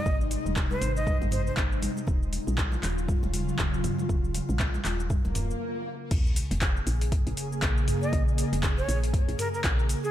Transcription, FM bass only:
X:1
M:4/4
L:1/16
Q:"Swing 16ths" 1/4=119
K:Bbm
V:1 name="FM bass" clef=bass
A,,,2 z E,,,2 z A,,,2 z A,,,2 z A,,,2 z2 | E,,,2 z B,,,2 z E,,,2 z E,,,2 z E,,,2 z2 | E,,,2 z B,,,2 z E,,,2 z E,,,2 z4 z | B,,,2 z F,,,2 z B,,,2 z B,,, z2 B,,,2 z2 |
B,,,2 z F,,,2 z B,,,2 z B,,, z2 B,,,2 z2 |]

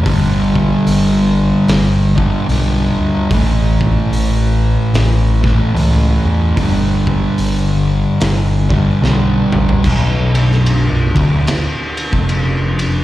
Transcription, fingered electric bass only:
X:1
M:4/4
L:1/16
Q:"Swing" 1/4=74
K:Bm
V:1 name="Fingered electric bass" clef=bass
G,,,4 G,,,4 G,,,4 B,,,2 D,,2 | A,,,4 A,,,4 A,,,4 C,,2 E,,2 | G,,,4 G,,,4 G,,,4 B,,,2 A,,,2 | B,,,,4- B,,,, B,,,, D,,,2 z3 ^E,,,4- E,,, |]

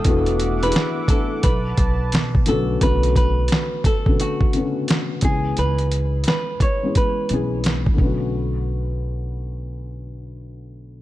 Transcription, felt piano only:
X:1
M:4/4
L:1/16
Q:"Swing 16ths" 1/4=87
K:Bdor
V:1 name="Felt piano"
[E,A,B,DF]3 [E,A,B,DG]3 [E,A,B,DE]2 z6 [D,A,B,CF]2 | [D,A,B,CF]6 z [D,A,B,CF]3 [C,D,A,B,CF]4 [E,G,B,CG]2- | [E,G,B,CG]4- [E,G,B,CG] z2 [E,G,B,CG]3 [E,G,B,CG]4 [D,A,B,CF]2- | [D,A,B,CF]16 |]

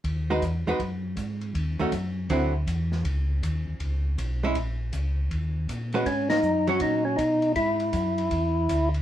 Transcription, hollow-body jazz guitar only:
X:1
M:4/4
L:1/8
Q:"Swing" 1/4=160
K:G#m
V:1 name="Hollow-body jazz guitar"
z [G,DFB] z [G,DFB] z4 | z [D,=A,CF] z2 [=D,F,=CE] z3 | z6 z [G,CE] | z6 z [G,CFB] |
z3 [F,C]3 z2 | z8 |]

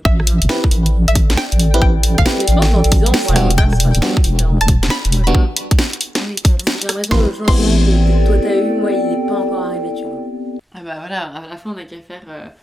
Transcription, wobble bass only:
X:1
M:4/4
L:1/16
Q:"Swing 16ths" 1/4=136
K:Am
V:1 name="Wobble bass" clef=bass
A,,,3 G,,, z2 A,,,3 A,,,3 z A,,,3 | A,,,3 G,,, z2 A,,,3 A,,,3 z E,,,3 | E,,,3 D,,, z2 E,,,3 E,,,3 z E,,,3 | z16 |
A,,, z2 A,,,8- A,,, z4 | z16 |]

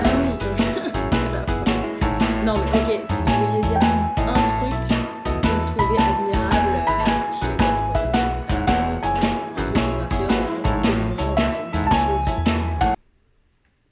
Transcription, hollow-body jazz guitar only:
X:1
M:4/4
L:1/16
Q:"Swing" 1/4=111
K:E
V:1 name="Hollow-body jazz guitar"
z8 z2 [B,G]2 F [G,E]2 z | z16 | z16 | z16 |
z8 z2 [B,G]2 F [G,E]2 z | z16 |]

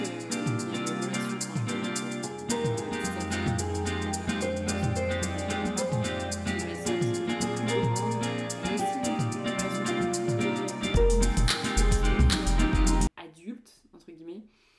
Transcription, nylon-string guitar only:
X:1
M:4/4
L:1/8
Q:"Swing 16ths" 1/4=110
K:Fdor
V:1 name="Nylon-string guitar"
z8 | A B A F F A2 z | c d c A A c2 z | A F2 A B3 z |
G E3 F2 E E | B A2 A2 E E E |]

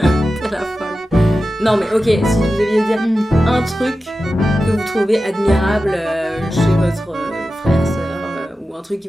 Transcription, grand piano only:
X:1
M:4/4
L:1/16
Q:1/4=110
K:D
V:1 name="Grand piano" clef=bass
[D,,D,F,A,F]2 z6 [A,,,A,,D,F,A,F]2 z4 z/2 F,,,/2 G,,,/2 ^G,,,/2 | [A,,,A,,E,A,B,A]2 z6 [E,,,E,,E,A,B,A]2 z4 z/2 E,,/2 =F,,/2 ^F,,/2 | [G,,,G,,D,G,A,G]2 z6 [D,,D,G,A,G]2 z4 z/2 F,,,/2 G,,,/2 ^G,,,/2 | [A,,,A,,C,E,A,E]2 z6 [E,,,E,,C,E,A,E]2 z6 |]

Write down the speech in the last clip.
T'es la folle. Non, mais ok, si vous deviez dire Mm. un truc que vous trouvez admirable euh, chez votre euh, frère, sœur, euh, ou un truc qui